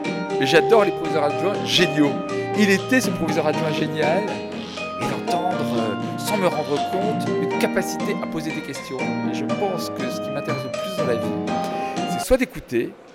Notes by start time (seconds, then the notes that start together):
Already playing: D#2
0.04 D#3 G3 D4 G4 A#4, high bongo, high conga, short guiro
0.30 D2 G4, high conga, short guiro
0.54 muted nylon-string guitar stroke, high bongo, high conga, long guiro
0.79 D#5, high conga
1.02 A#1 D#3 G3 D4 G4, high bongo, low bongo, high conga, short guiro
1.28 G3 D4 G4 D#5, high conga, short guiro
1.52 D#2 D#3 G3 C4 D4 G4 C5, high bongo, high conga, long guiro
1.78 D#2 G3 C4 D4 G4 D#5, high bongo, high conga
2.03 G3 C4 D4 G4, high bongo, high conga, short guiro
2.29 A#1 G4, high bongo, high conga, short guiro
2.53 C5, muted nylon-string guitar stroke, high bongo, high conga, long guiro
2.79 D#5, high conga
3.02 A#1 G3 C4 D4 G4, high bongo, low bongo, high conga, short guiro
3.27 G3 C4 D4 G4 G#4, high conga, short guiro
3.53 G#1 D#3 G#3 B3 D#4 A#4, high bongo, high conga, long guiro
3.78 G#1 G#3 B3 D#4 A#4, high conga
4.02 G#3 B3 D#4 A#4, high bongo, high conga, short guiro
4.27 F1 G#4, high conga, short guiro
4.52 muted nylon-string guitar stroke, high bongo, high conga, long guiro
4.77 D#5, high conga
5.01 A1 G#3 B3 D#4 G#4 A#4, high bongo, low bongo, high conga, short guiro
5.26 G#3 B3 D#4 A#4 F5, high conga, short guiro
5.51 A#1 D3 A#3 D4 F4 D5, high bongo, high conga, long guiro
5.75 A#1 A#3 D4 F4 F5, high conga
6.00 D3 A#3 D4 F4, high bongo, high conga, short guiro
6.26 G1 A#4, high bongo, high conga, short guiro
6.51 D5, muted nylon-string guitar stroke, high bongo, high conga, long guiro
6.76 F5, high bongo, high conga
6.93 high bongo
7.01 A#1 D3 A#3 D4 F4, high conga, short guiro
7.10 low bongo
7.25 A#3 D4 F4 G4, low bongo, high conga, short guiro
7.50 D#2 D#3 G3 A#3 D#4 G4 A#4, high bongo, high conga
7.75 D#2 G3 A#3 D#4 G4, high conga
8.00 G3 A#3 D#4 G4 C5, high bongo, high conga
8.24 C2, high conga
8.50 A#4, muted nylon-string guitar stroke, high bongo, high conga
8.74 C5, high conga
8.99 A#1 G3 A#3 D#4 G4 A#4, high bongo, low bongo, high conga
9.23 G3 A#3 D#4 G4, high conga
9.48 G#1 D#3 G#3 B3 D#4 G#4 D5, high bongo, high conga
9.73 G#1 G#3 B3 D#4 G#4, high bongo, high conga
9.98 G#3 B3 D#4 G#4 D#5, high bongo, high conga
10.23 F1, high bongo, high conga
10.48 D5, muted nylon-string guitar stroke, high bongo, high conga, low conga
10.73 D#5, high conga
10.97 G1 G#3 B3 D#4 G#4 D5, high bongo, low bongo, high conga
11.22 G#3 B3 D#4 G#4, high bongo, high conga
11.47 F1 C3 F3 G#3 C4 G4 D#5, high bongo, high conga
11.72 F1 F3 G#3 C4 G4, high conga
11.97 F3 G#3 C4 G4 F5, high bongo, high conga